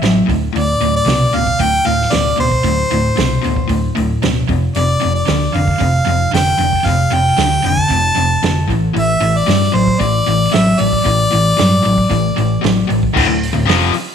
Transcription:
Already playing: E5
0.02 A1 A2 F#3, snare, open hi-hat
0.26 D1 D2 A2, kick, open hi-hat
0.53 D1 D2 A2 D5, open hi-hat
0.57 A2
0.81 D1 D2 A2, open hi-hat
0.96 D5
1.05 C2 D2 B2, snare, open hi-hat
1.33 D1 D2 B2 F5, open hi-hat
1.47 kick
1.60 D1 D2 A2 G5, kick, open hi-hat
1.85 D1 D2 A2 F5, open hi-hat
2.01 snare
2.11 D1 D2 B2 D5, snare, open hi-hat
2.36 D1 D2 B2 C5, open hi-hat
2.51 kick
2.64 D1 D2 A2, kick, open hi-hat
2.91 D1 D2 A2, open hi-hat
3.16 C2 D2 B2, snare, open hi-hat
3.42 D1 D2 B2, open hi-hat
3.56 kick
3.68 D1 D2 A2, kick, open hi-hat
3.95 D1 D2 A2, open hi-hat
4.22 D1 D2 B2, snare, open hi-hat
4.49 F1 F2 C3, kick, open hi-hat
4.75 F1 F2 C3 D5, open hi-hat
5.01 F1 F2 C3, open hi-hat
5.15 D5
5.27 D2 F2 D3, snare, open hi-hat
5.42 snare
5.54 F1 F2 D3 F5, open hi-hat
5.68 kick
5.80 F1 F2 C3, kick, open hi-hat
6.06 F1 F2 C3, open hi-hat
6.33 F1 F2 D3 G5, snare, open hi-hat
6.59 F1 F2 D3, open hi-hat
6.73 kick
6.84 F1 F2 C3 F5, kick, open hi-hat
6.88 C3
7.11 F1 F2 C3 G5, open hi-hat
7.38 D2 F2 D3, snare, open hi-hat
7.51 snare
7.64 F1 F2 D3 A5, open hi-hat
7.77 kick
7.90 F1 F2 C3, kick, open hi-hat
8.16 F1 F2 C3, open hi-hat
8.43 F1 F2 D3, snare, open hi-hat
8.68 A1 A2 E3, kick, open hi-hat
8.93 A1 A2 E3, open hi-hat
8.98 E5
9.20 A1 A2 E3, open hi-hat
9.37 D5
9.46 G2 A2 F#3, snare, open hi-hat
9.64 snare
9.72 A1 A2 F#3 C5, open hi-hat
9.88 kick
9.99 A1 A2 E3 D5, kick, open hi-hat
10.26 A1 A2 E3, open hi-hat
10.52 A1 A2 F#3 E5, snare, open hi-hat
10.78 A1 A2 F#3 D5, open hi-hat
10.93 kick
11.04 A1 A2 E3, kick, open hi-hat
11.31 A1 A2 E3, open hi-hat
11.57 G2 A2 F#3, snare, open hi-hat
11.83 A1 A2 F#3, open hi-hat
11.98 kick
12.10 A1 A2 E3, kick, open hi-hat
12.37 A1 A2 E3, open hi-hat
12.61 A1 A2 F#3, snare, open hi-hat
12.87 A1 A2 F#3, open hi-hat
13.03 kick
13.14 D1 D2 A2, kick, crash
13.28 D1 D2 A2
13.43 open hi-hat
13.53 D1 D2 A2
13.65 F1 F2 C3 F3, open hi-hat
13.70 snare
13.93 muted overdriven electric guitar stroke, muted picked electric bass stroke, open hi-hat

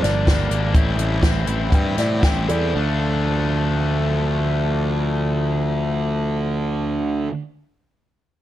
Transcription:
Already playing: F3 G3 A#3 D4
0.03 G1 D4 D5, snare, closed hi-hat
0.26 G1 G3 A#3 D4 G4, kick, snare, closed hi-hat
0.50 G#1 D4, closed hi-hat
0.54 A#3
0.73 A1 A2 E3 C4 E4, kick, closed hi-hat
0.98 A1 G3, closed hi-hat
1.21 A1 E3 C4 E4, kick, snare, closed hi-hat
1.46 A1 C4 E4, closed hi-hat
1.69 G2 G3 F#5, kick, closed hi-hat
1.73 G5
1.96 A2 C4 D5, snare, closed hi-hat
2.19 A1 E3 G4 F#5, kick, snare, closed hi-hat
2.24 C4 E4 G5
2.48 E2 C4 E4 A4 D5, closed hi-hat
2.73 D2 D3 F3 A3 D4 F4
2.79 D4

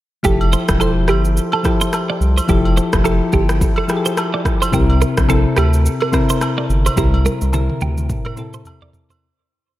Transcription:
0.23 F1 F3 E4 G4 A4, kick, shaker
0.41 high agogo
0.53 C5, shaker
0.68 E1, kick, cross-stick, shaker
0.79 F3 E4 G4 A4 C5, low woodblock, shaker
1.08 G1 G4, cross-stick, high agogo, shaker
1.25 shaker
1.37 shaker
1.52 A4, high agogo
1.63 F3 E4 G4 A4, kick, cross-stick, shaker
1.81 C5, shaker
1.93 cross-stick, high agogo, low woodblock, shaker
2.10 D5
2.21 C2, shaker
2.38 C5, high agogo, shaker
2.48 F1 F3 E4 G4 A4, kick, shaker
2.65 high agogo
2.77 C5, shaker
2.93 F1, kick, cross-stick, shaker
3.04 F3 E4 G4 A4, low woodblock, shaker
3.32 G1 G4, kick, shaker
3.49 cross-stick, shaker
3.61 kick, shaker
3.76 A4, high agogo
3.88 F3 E4 G4 G#4, cross-stick, shaker
3.97 A4
4.05 C5, shaker
4.17 cross-stick, high agogo, low woodblock, shaker
4.34 D5
4.45 kick, cross-stick, shaker
4.62 C5, high agogo, shaker
4.72 C2 C3 C4 E4 G4 A#4, kick, shaker
4.90 high agogo
5.02 A#4, shaker
5.17 A#1, kick, cross-stick, shaker
5.28 C3 C4 E4 A4, low woodblock, shaker
5.56 D2 G4, cross-stick, high agogo, shaker
5.73 shaker
5.86 shaker
6.00 A#4, high agogo
6.12 C3 C4 E4 A#4, kick, cross-stick, shaker
6.29 C5, shaker
6.41 cross-stick, high agogo, low woodblock, shaker
6.58 D5
6.69 G1, shaker
6.86 C5, high agogo, shaker
6.96 C2 C3 C4 E4 G4 A#4, kick, high tom, shaker
7.14 high tom, high agogo
7.25 A#4, high tom, shaker
7.41 C2, high tom, shaker
7.52 C3 C4 E4 A4 A#4, mid tom, low woodblock, shaker
7.70 mid tom
7.81 D2 G4, mid tom, shaker
7.98 mid tom, shaker
8.09 kick, mid tom, shaker
8.25 A#4, mid tom, high agogo
8.36 C3 C4 E4 A4, mid tom, shaker
8.53 C5, mid tom, shaker
8.65 floor tom, high agogo, low woodblock, shaker
8.82 D5, floor tom
8.93 floor tom, shaker
9.10 C5, floor tom, high agogo, shaker

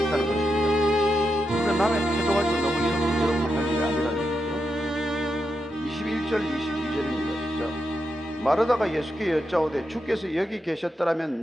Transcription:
Already playing: D#2 G4 C5 G5
0.27 D#2 G#4 G#5
0.89 C5
1.48 D#2 F4 A#4 F5
2.11 A#4
2.77 D#2
3.45 D#4 A#4 D#5
4.17 D#2 D4 D5
4.95 A#4
5.71 D#2 D#4 G4 D#5

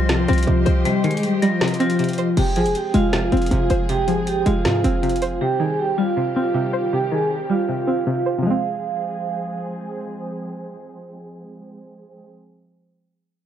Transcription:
Already playing: C2 D#3 F3 G3 F4 G4 C5 D#5 C6
0.09 C3, snare, closed hi-hat
0.28 C2 F3 C4 F4, closed hi-hat
0.33 closed hi-hat
0.38 closed hi-hat
0.43 closed hi-hat
0.47 C2 C3, closed hi-hat
0.66 C2 C5, closed hi-hat
0.85 C3 G3 G4, closed hi-hat
1.04 D#3 G#3 G#4, closed hi-hat, open hi-hat
1.11 closed hi-hat
1.17 closed hi-hat
1.23 G3 G4, closed hi-hat
1.42 F3 G3 F4, closed hi-hat
1.61 C3, snare, closed hi-hat
1.68 closed hi-hat
1.74 closed hi-hat
1.80 F3 C4 F4, closed hi-hat
1.90 closed hi-hat
1.99 C3, closed hi-hat
2.04 closed hi-hat
2.09 closed hi-hat
2.13 closed hi-hat
2.18 C5, closed hi-hat
2.37 F1 C3 F3 G#3 C4 G4 G#4 G5, closed hi-hat, crash
2.56 G#1 F3 G#4 G#5, closed hi-hat, open hi-hat
2.66 F1, closed hi-hat
2.75 G4 G5, closed hi-hat
2.94 F1 G#3 F4 F5, closed hi-hat
3.13 C3, snare, closed hi-hat
3.32 F1 C4 F4 F5, closed hi-hat
3.37 closed hi-hat
3.42 closed hi-hat
3.46 closed hi-hat
3.51 F1 C3, closed hi-hat
3.70 F1 C5, closed hi-hat
3.89 C3 G4 G5, closed hi-hat
4.08 G1 F3 G#4 G#5, closed hi-hat
4.27 G4 G5, closed hi-hat
4.46 F1 G#3 F4 F5, closed hi-hat
4.65 G#2 C3, snare, closed hi-hat
4.84 F1 C4 F4 F5, closed hi-hat
5.03 C3, closed hi-hat
5.09 closed hi-hat
5.16 closed hi-hat
5.22 C5, closed hi-hat
5.41 C3 D#3 G3 G4 G5
5.60 D#3 G#4 G#5
5.79 G4 G5
5.98 G3 F4 F5
6.17 C3
6.36 C4 F4 F5
6.54 C3
6.73 C5
6.93 C3 G4 G5
7.11 D#3 G#4 G#5
7.31 G4 G5
7.50 G3 F4 F5
7.69 C3
7.87 C4 F4 F5
8.07 C3
8.26 C5
8.39 C3 F3
8.45 F3 G#3 C4 G#4 F5
8.51 C4

